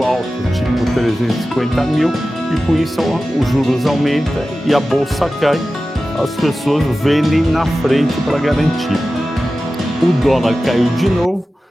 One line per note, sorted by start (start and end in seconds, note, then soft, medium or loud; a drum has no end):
0.00 0.25 B2 medium
0.00 0.22 F#3 medium
0.00 0.24 F#3 medium
0.00 0.85 F#3 medium
0.00 0.57 B3 medium
0.00 0.23 B3 medium
0.00 0.44 D#4 medium
0.00 0.86 D#4 medium
0.00 0.22 D#4 medium
0.00 0.86 F#4 medium
0.00 0.21 F#4 medium
0.00 ride medium
0.22 0.88 F#3 medium
0.22 0.44 B3 soft
0.22 0.45 D#4 medium
0.22 0.44 F#4 medium
0.22 ride medium
0.43 0.52 F#2 loud
0.43 0.65 B2 medium
0.43 0.66 F#3 medium
0.43 0.66 B3 medium
0.43 0.65 D#4 medium
0.43 0.64 F#4 medium
0.43 kick medium
0.55 0.76 A3 medium
0.55 0.78 B3 medium
0.61 0.79 C4 medium
0.61 0.81 D4 medium
0.61 0.86 F#4 medium
0.65 0.73 B2 loud
0.65 0.86 B3 soft
0.65 0.86 D#4 medium
0.65 0.82 E4 medium
0.65 kick medium
0.70 0.84 F4 medium
0.70 0.85 G4 medium
0.75 0.86 A4 medium
0.75 0.88 B4 medium
0.75 snare medium
0.81 0.90 C5 medium
0.81 0.91 D5 medium
0.86 1.08 B2 medium
0.86 0.95 B2 loud
0.86 1.08 E3 medium
0.86 4.23 F#3 medium
0.86 4.23 B3 medium
0.86 1.08 B3 loud
0.86 1.07 E4 loud
0.86 4.23 E4 medium
0.86 4.23 F#4 medium
0.86 1.06 F#4 loud
0.86 kick loud
0.86 crash loud
1.08 1.28 B3 soft
1.08 1.28 E4 medium
1.08 1.28 F#4 medium
1.08 ride medium
1.27 1.50 B2 medium
1.27 1.50 E3 medium
1.27 1.51 B3 medium
1.27 1.50 E4 medium
1.27 1.48 F#4 loud
1.27 snare loud
1.27 ride loud
1.49 1.69 B3 soft
1.49 1.70 E4 soft
1.49 1.62 E4 medium
1.49 1.71 F#4 medium
1.49 ride medium
1.60 1.70 G#4 loud
1.69 1.80 B2 medium
1.69 1.92 E3 medium
1.69 1.93 B3 medium
1.69 1.92 E4 medium
1.69 2.04 F#4 loud
1.69 1.91 F#4 medium
1.69 kick medium
1.69 ride loud
1.92 2.13 B3 soft
1.92 2.13 E4 medium
1.92 2.14 F#4 medium
1.92 ride medium
1.99 2.31 E4 medium
2.13 2.35 B2 medium
2.13 2.36 E3 medium
2.13 2.36 B3 medium
2.13 2.36 E4 medium
2.13 2.35 F#4 medium
2.13 snare loud
2.13 ride loud
2.32 2.94 E4 medium
2.32 2.57 F#4 medium
2.32 ride medium
2.38 2.57 B3 soft
2.38 2.57 E4 soft
2.56 2.65 F#2 loud
2.56 2.78 B2 medium
2.56 2.78 E3 medium
2.56 2.79 B3 medium
2.56 2.78 E4 loud
2.56 2.76 F#4 medium
2.56 kick loud
2.56 ride loud
2.77 3.00 B3 soft
2.77 3.00 E4 medium
2.77 2.99 F#4 medium
2.77 ride medium
2.98 3.21 B2 medium
2.98 3.22 E3 medium
2.98 3.22 B3 loud
2.98 3.22 E4 loud
2.98 snare loud
2.98 ride loud
3.03 3.20 F#4 medium
3.21 3.44 B3 medium
3.21 3.43 E4 medium
3.21 3.42 F#4 medium
3.21 ride medium
3.42 3.50 B2 loud
3.42 3.64 E3 medium
3.42 3.65 B3 medium
3.42 3.65 E4 medium
3.42 kick medium
3.42 ride loud
3.46 3.63 F#4 medium
3.63 3.85 E4 medium
3.63 3.85 F#4 medium
3.63 ride medium
3.67 3.85 B3 soft
3.84 4.06 B2 medium
3.84 4.07 E3 loud
3.84 4.06 B3 medium
3.84 4.07 E4 medium
3.84 4.05 F#4 medium
3.84 snare loud
3.84 ride loud
4.06 4.26 B3 medium
4.06 4.26 E4 medium
4.06 4.27 F#4 medium
4.06 ride medium
4.25 4.47 C#3 medium
4.25 4.35 C#3 loud
4.25 4.47 E3 loud
4.25 7.64 E3 medium
4.25 4.48 G#3 loud
4.25 7.63 G#3 medium
4.25 4.48 C#4 loud
4.25 7.63 C#4 medium
4.25 4.46 E4 loud
4.25 7.63 E4 medium
4.25 kick loud
4.25 ride loud
4.47 4.69 C#4 medium
4.47 4.69 E4 medium
4.47 ride medium
4.52 4.68 G#3 soft
4.68 4.90 C#3 medium
4.68 4.90 E3 medium
4.68 4.91 G#3 medium
4.68 4.90 C#4 loud
4.68 4.88 E4 loud
4.68 snare loud
4.68 ride loud
4.89 5.11 G#3 soft
4.89 5.11 C#4 medium
4.89 5.11 E4 medium
4.89 4.96 G#4 loud
4.89 ride medium
5.01 5.31 F#4 loud
5.10 5.18 C#3 loud
5.10 5.33 E3 medium
5.10 5.33 G#3 medium
5.10 5.33 C#4 medium
5.10 5.32 E4 medium
5.10 kick medium
5.10 ride loud
5.32 5.55 C#4 soft
5.32 5.55 E4 medium
5.32 5.72 G#4 loud
5.32 ride medium
5.36 5.56 G#3 soft
5.52 5.76 C#3 medium
5.52 snare loud
5.52 ride loud
5.57 5.77 E3 medium
5.57 5.76 G#3 medium
5.57 5.76 C#4 medium
5.57 5.74 E4 medium
5.74 5.95 G#3 soft
5.74 5.96 C#4 medium
5.74 5.96 E4 medium
5.74 5.97 F#4 medium
5.74 ride medium
5.95 6.03 G#2 loud
5.95 6.17 C#3 medium
5.95 6.18 E3 medium
5.95 6.18 G#3 medium
5.95 6.18 C#4 medium
5.95 6.16 E4 loud
5.95 6.41 E4 loud
5.95 kick loud
5.95 ride loud
6.16 6.38 G#3 soft
6.16 6.38 C#4 soft
6.16 6.39 E4 medium
6.16 ride medium
6.37 6.60 C#3 medium
6.37 6.60 E3 medium
6.37 6.60 G#3 medium
6.37 6.78 C#4 medium
6.37 6.59 C#4 medium
6.37 6.57 E4 medium
6.37 snare loud
6.37 ride loud
6.58 6.80 G#3 soft
6.58 6.80 C#4 medium
6.58 6.80 E4 medium
6.58 ride medium
6.79 6.89 C#3 loud
6.79 7.01 E3 medium
6.79 7.02 G#3 medium
6.79 7.02 C#4 medium
6.79 7.00 C#4 medium
6.79 6.99 E4 medium
6.79 kick medium
6.79 ride loud
7.00 7.10 G#2 medium
7.00 7.23 G#3 soft
7.00 7.22 C#4 soft
7.00 7.22 E4 medium
7.00 7.41 E4 medium
7.00 ride medium
7.22 7.32 F#2 medium
7.22 7.44 C#3 medium
7.22 7.45 E3 medium
7.22 7.45 G#3 medium
7.22 7.45 C#4 medium
7.22 7.42 E4 medium
7.22 snare loud
7.22 ride loud
7.43 7.53 E2 medium
7.43 7.64 G#3 soft
7.43 7.64 C#4 medium
7.43 7.65 E4 medium
7.43 kick medium
7.43 ride medium
7.63 7.86 E2 medium
7.63 7.86 B2 medium
7.63 7.87 E3 loud
7.63 11.03 E3 medium
7.63 7.75 E3 loud
7.63 7.86 G#3 medium
7.63 11.03 G#3 medium
7.63 7.85 B3 loud
7.63 11.04 B3 medium
7.63 7.85 E4 loud
7.63 11.03 E4 medium
7.63 kick loud
7.63 crash loud
7.86 8.05 E3 soft
7.86 8.06 G#3 medium
7.86 8.07 B3 medium
7.86 8.07 E4 medium
7.86 ride medium
8.06 8.29 E2 medium
8.06 8.29 B2 medium
8.06 8.29 E3 loud
8.06 8.28 G#3 medium
8.06 8.28 B3 medium
8.06 8.26 E4 loud
8.06 snare loud
8.06 ride loud
8.28 8.48 E3 soft
8.28 8.49 G#3 soft
8.28 8.50 B3 medium
8.28 8.50 E4 medium
8.28 8.41 E4 medium
8.28 ride medium
8.42 8.51 G#4 loud
8.49 8.71 E3 medium
8.49 8.60 E3 loud
8.49 8.71 G#3 medium
8.49 8.70 B3 medium
8.49 8.69 E4 medium
8.49 8.81 F#4 loud
8.49 kick medium
8.49 ride loud
8.70 8.91 E3 soft
8.70 8.93 G#3 soft
8.70 8.93 B3 soft
8.70 8.93 E4 medium
8.70 ride medium
8.84 9.13 E4 medium
8.92 9.14 E2 medium
8.92 9.15 B2 medium
8.92 9.15 E3 medium
8.92 9.14 G#3 medium
8.92 9.13 B3 medium
8.92 9.12 E4 medium
8.92 snare loud
8.92 ride loud
9.13 9.35 E3 soft
9.13 9.35 G#3 soft
9.13 9.36 B3 medium
9.13 9.36 E4 medium
9.13 9.75 E4 medium
9.13 ride medium
9.35 9.57 E2 medium
9.35 9.57 B2 medium
9.35 9.45 B2 loud
9.35 9.57 E3 medium
9.35 9.57 G#3 medium
9.35 9.58 B3 loud
9.35 9.58 E4 medium
9.35 kick loud
9.35 ride loud
9.58 9.78 E3 soft
9.58 9.78 G#3 soft
9.58 9.78 B3 soft
9.58 9.79 E4 medium
9.58 ride medium
9.77 9.99 E2 medium
9.77 10.00 B2 medium
9.77 10.00 E3 loud
9.77 10.00 G#3 loud
9.77 9.99 B3 loud
9.77 9.97 E4 loud
9.77 snare loud
9.77 ride loud
9.98 10.20 E3 medium
9.98 10.22 G#3 medium
9.98 10.21 B3 medium
9.98 10.21 E4 medium
9.98 ride medium
10.21 10.43 E3 medium
10.21 10.30 E3 loud
10.21 10.43 G#3 medium
10.21 10.42 B3 medium
10.21 10.41 E4 medium
10.21 kick medium
10.21 ride loud
10.42 10.63 E3 medium
10.42 10.63 G#3 medium
10.42 10.63 B3 medium
10.42 10.64 E4 medium
10.42 ride medium
10.63 10.85 E2 medium
10.63 10.85 B2 medium
10.63 10.86 E3 loud
10.63 10.85 G#3 medium
10.63 10.84 B3 loud
10.63 10.83 E4 loud
10.63 snare loud
10.63 ride loud
10.84 11.04 E3 medium
10.84 11.05 G#3 medium
10.84 11.05 B3 medium
10.84 11.05 E4 medium
10.84 ride medium
11.04 11.25 A2 loud
11.04 11.15 A2 loud
11.04 11.25 E3 loud
11.04 11.25 A3 loud
11.04 11.25 C#4 loud
11.04 11.25 E4 loud
11.04 kick loud
11.04 ride medium
11.08 11.25 E3 medium
11.08 11.25 A3 medium
11.08 11.25 C#4 medium
11.08 11.25 E4 medium
11.08 11.25 E4 loud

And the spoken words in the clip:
alto, tipo 350 mil, e com isso os juros aumenta e a bolsa cai, as pessoas vendem na frente para garantir. O dólar caiu de novo,